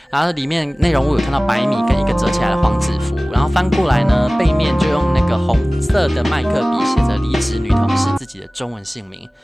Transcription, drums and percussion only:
0.82 kick medium
0.82 closed hi-hat medium
1.00 closed hi-hat medium
1.18 snare medium
1.18 closed hi-hat medium
1.36 closed hi-hat medium
1.55 snare soft
1.55 closed hi-hat medium
1.73 closed hi-hat medium
1.91 kick medium
1.91 closed hi-hat medium
2.09 closed hi-hat medium
2.26 snare medium
2.26 closed hi-hat medium
2.45 closed hi-hat soft
2.63 kick medium
2.63 closed hi-hat medium
2.81 snare soft
2.81 closed hi-hat soft
3.00 closed hi-hat medium
3.18 closed hi-hat soft
3.36 kick medium
3.36 closed hi-hat medium
3.54 closed hi-hat soft
3.72 snare medium
3.72 closed hi-hat medium
3.90 kick medium
3.90 closed hi-hat medium
4.09 kick medium
4.09 closed hi-hat medium
4.27 snare soft
4.27 closed hi-hat medium
4.45 kick medium
4.45 closed hi-hat medium
4.63 snare soft
4.63 closed hi-hat medium
4.81 snare medium
4.81 closed hi-hat medium
4.99 closed hi-hat medium
5.17 kick medium
5.17 closed hi-hat medium
5.36 closed hi-hat medium
5.54 kick medium
5.54 closed hi-hat medium
5.71 closed hi-hat medium
5.89 kick loud
5.89 closed hi-hat medium
6.08 snare soft
6.08 closed hi-hat soft
6.25 snare medium
6.25 closed hi-hat medium
6.43 closed hi-hat soft
6.61 closed hi-hat medium
6.80 snare soft
6.80 closed hi-hat soft
6.98 kick medium
6.98 closed hi-hat medium
7.17 closed hi-hat medium
7.34 snare medium
7.34 closed hi-hat medium
7.53 closed hi-hat medium
7.70 kick medium
7.70 closed hi-hat medium
7.89 snare soft
7.89 closed hi-hat medium
8.06 closed hi-hat medium

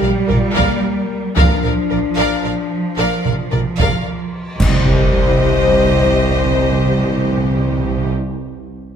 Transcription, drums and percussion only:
0.03 taiko low-mid medium
0.30 taiko low-mid medium
0.57 taiko medium
1.37 taiko loud
3.26 taiko low-mid medium
3.53 taiko low-mid medium
3.80 taiko medium
4.60 concert bass drum medium
4.60 crash medium

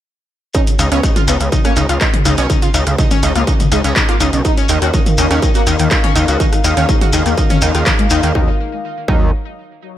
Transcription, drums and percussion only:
0.54 kick loud
0.54 closed hi-hat medium
0.54 shekere medium
0.67 closed hi-hat medium
0.67 shekere soft
0.79 open hi-hat loud
0.79 shekere medium
0.92 closed hi-hat medium
0.92 shekere soft
1.03 kick loud
1.03 cross-stick soft
1.03 closed hi-hat medium
1.03 shekere medium
1.16 closed hi-hat medium
1.16 mid tom medium
1.16 shekere soft
1.28 open hi-hat medium
1.28 shekere medium
1.40 closed hi-hat medium
1.40 shekere soft
1.52 kick loud
1.52 closed hi-hat medium
1.52 shekere medium
1.64 cross-stick medium
1.64 closed hi-hat medium
1.64 shekere soft
1.76 open hi-hat loud
1.76 shekere medium
1.89 closed hi-hat medium
1.89 shekere soft
2.01 kick loud
2.01 clap loud
2.01 closed hi-hat medium
2.01 shekere medium
2.14 closed hi-hat medium
2.14 mid tom medium
2.25 cross-stick medium
2.25 open hi-hat medium
2.25 shekere medium
2.37 closed hi-hat medium
2.37 shekere soft
2.50 kick loud
2.50 closed hi-hat medium
2.50 shekere medium
2.62 closed hi-hat medium
2.62 shekere soft
2.74 open hi-hat loud
2.74 shekere loud
2.87 cross-stick medium
2.87 closed hi-hat medium
2.87 shekere soft
2.98 kick loud
2.98 closed hi-hat medium
2.98 shekere medium
3.11 closed hi-hat medium
3.11 mid tom medium
3.11 shekere soft
3.23 open hi-hat loud
3.23 shekere medium
3.36 closed hi-hat medium
3.36 shekere soft
3.47 kick loud
3.47 cross-stick medium
3.47 closed hi-hat medium
3.47 shekere soft
3.60 closed hi-hat medium
3.60 mid tom medium
3.60 shekere soft
3.72 open hi-hat loud
3.72 shekere medium
3.84 closed hi-hat medium
3.84 shekere soft
3.96 kick loud
3.96 clap loud
3.96 closed hi-hat medium
3.96 shekere medium
4.09 cross-stick medium
4.09 closed hi-hat medium
4.20 open hi-hat loud
4.20 shekere loud
4.33 closed hi-hat medium
4.33 shekere soft
4.45 kick loud
4.45 closed hi-hat medium
4.45 shekere medium
4.57 closed hi-hat medium
4.57 shekere soft
4.69 cross-stick medium
4.69 open hi-hat loud
4.69 shekere loud
4.82 closed hi-hat medium
4.82 shekere soft
4.94 kick loud
4.94 closed hi-hat medium
4.94 shekere medium
5.06 closed hi-hat medium
5.06 mid tom medium
5.06 shekere soft
5.18 open hi-hat loud
5.18 shekere loud
5.31 cross-stick medium
5.31 closed hi-hat medium
5.31 shekere soft
5.42 kick loud
5.42 closed hi-hat medium
5.42 shekere medium
5.55 closed hi-hat medium
5.55 shekere soft
5.67 open hi-hat loud
5.67 shekere loud
5.79 closed hi-hat medium
5.79 shekere soft
5.91 kick loud
5.91 cross-stick medium
5.91 clap loud
5.91 closed hi-hat medium
5.91 shekere medium
6.04 closed hi-hat medium
6.04 mid tom medium
6.16 open hi-hat loud
6.16 shekere medium
6.28 closed hi-hat medium
6.28 shekere soft
6.40 kick loud
6.40 closed hi-hat medium
6.40 shekere medium
6.53 cross-stick medium
6.53 closed hi-hat medium
6.53 shekere soft
6.64 open hi-hat loud
6.64 shekere medium
6.77 closed hi-hat medium
6.77 shekere soft
6.89 kick loud
6.89 closed hi-hat medium
6.89 shekere medium
7.01 closed hi-hat medium
7.01 mid tom medium
7.01 shekere soft
7.13 cross-stick medium
7.13 open hi-hat loud
7.13 shekere loud
7.26 closed hi-hat medium
7.26 shekere soft
7.38 kick loud
7.38 closed hi-hat medium
7.38 shekere medium
7.50 closed hi-hat medium
7.50 mid tom medium
7.50 shekere soft
7.61 open hi-hat loud
7.61 shekere loud
7.74 cross-stick medium
7.74 closed hi-hat medium
7.74 shekere soft
7.86 kick loud
7.86 clap loud
7.86 closed hi-hat medium
7.86 shekere medium
7.99 closed hi-hat medium
8.10 open hi-hat loud
8.10 shekere medium
8.23 closed hi-hat medium
8.23 shekere soft
8.35 kick loud
9.08 kick loud

